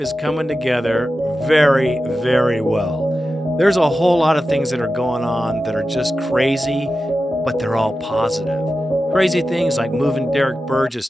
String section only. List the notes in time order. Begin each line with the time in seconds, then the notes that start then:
0.04 D#3 B3 G#4
3.68 E3 G#4
5.50 C#4
7.31 D#3 B3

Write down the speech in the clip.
is coming together very, very well. There's a whole lot of things that are going on that are just crazy, but they're all positive. Crazy things like moving Derrick Burgess